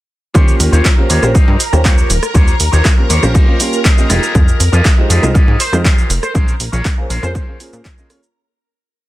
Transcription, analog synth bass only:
0.35 D#2
0.60 D#2
0.73 D#2
1.10 D#2
1.23 A#1
1.48 G2
1.73 D#2
2.10 D#1
2.35 D#2
2.60 D#2
2.73 D#2
3.10 D#2
3.23 A#1
4.10 F1
4.35 F2
4.60 F2
4.73 F2
5.10 F2
5.23 C2
5.48 G#2
5.73 F2
6.10 F1
6.35 A#1
6.60 A#1
6.73 A#1
7.10 A#1
7.23 F2
7.73 A#2

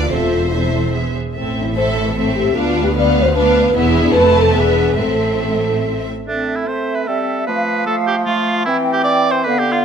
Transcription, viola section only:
Already playing: D4
0.09 C4 A4
0.52 C4 A4
0.94 B3 G#4
1.36 C4 A4
1.76 C4 A4
2.17 C4 A4
2.57 B3 B4
2.96 B3 B4
3.36 B3 B4
3.75 E4 G#4
4.15 C4 A4
4.56 D4 B4
4.99 C4 A4

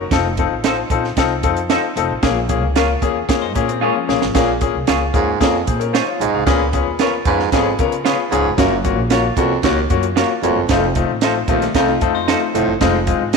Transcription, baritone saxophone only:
4.35 A#2
5.15 G#2
5.40 F2
6.20 G#2
6.46 A#2
7.26 G#2
7.52 F2
8.31 G#2
8.58 F#2
9.37 F2
9.63 D#2
10.43 F2
10.69 F2
11.49 D#2
11.75 F2
12.54 A2
12.81 F2

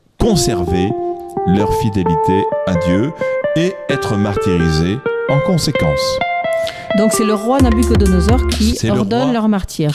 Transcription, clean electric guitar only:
0.21 F4
0.67 G4
0.90 F4
1.37 G4
1.60 A4
2.06 A4
2.52 D5
2.75 C5
3.21 C5
3.44 D5
3.90 G4
4.36 A4
4.60 G4
5.06 A#4
5.29 C5
5.75 C5
6.21 F5
6.44 E5
6.90 E5
7.13 G4
7.59 F4
8.06 G4
8.29 F4

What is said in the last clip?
conserver leur fidélité à Dieu et être martyrisés en conséquence. Donc c'est le roi Nabucodonosor qui le ordonne roi leur martyr.